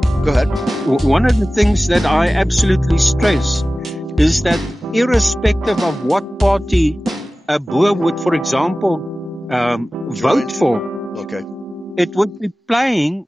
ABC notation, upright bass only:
X:1
M:4/4
L:1/16
Q:"Swing 16ths" 1/4=94
K:Fm
V:1 name="Upright bass" clef=bass
F,,,2 A,,, z3 F,,,2 z2 G,,,2 A,,,2 B,,,2 | C,,6- C,, z3 G,,,3 z3 | z16 | z16 |
z16 |]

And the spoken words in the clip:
go ahead. One of the things that I absolutely stress is that irrespective of what party a Boer would, for example, um, vote for, okay, it would be playing.